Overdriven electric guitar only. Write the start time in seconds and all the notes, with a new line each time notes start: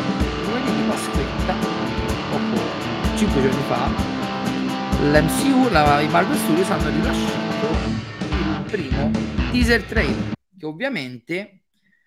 0.00 C3 G3 C4
0.21 D2 A2 D3
0.46 D2 A2 D3
0.68 D2 A2 D3
0.91 D2 A2 D3
1.16 D2 A2 D3
1.40 D2 A2 D3
1.63 D2 A2 D3
1.86 D2 A2 D3
2.10 D2 A2 D3
2.33 D2 A2 D3
2.57 D2 A2 D3
2.79 D2 A2 D3
3.04 D2 A2 D3
3.26 D2 A2 D3
3.49 D2 A2 D3
3.73 D2 A2 D3
3.96 C3 G3 C4
4.21 C3 G3 C4
4.45 C3 G3 C4
4.69 C3 G3 C4
4.93 C3 G3 C4
5.15 C3 G3 C4
5.39 C3 G3 C4
5.62 C3 G3 C4
5.86 A2 E3 A3
6.08 A2 E3 A3
6.32 A2 E3 A3
6.56 A2 E3 A3
6.80 A2 E3 A3
7.03 A2 E3 A3
7.26 A2 E3 A3
7.50 A2 E3 A3
7.73 D2 A2
7.86 D2 A2
7.97 muted overdriven electric guitar stroke
8.21 muted overdriven electric guitar stroke
8.32 G2 D3 G3
8.57 muted overdriven electric guitar stroke
8.67 muted overdriven electric guitar stroke
8.80 muted overdriven electric guitar stroke
8.92 D2 A2
9.03 D2 A2
9.15 D2 A2
9.38 E2 B2
9.50 D2 A2
9.96 D2 A2
10.08 D2 A2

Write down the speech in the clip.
il lunedì di Pasquetta, quindi poco, eh, cinque giorni fa, l'MCU, la, i Marvel Studios hanno rilasciato il primo teaser trailer, che ovviamente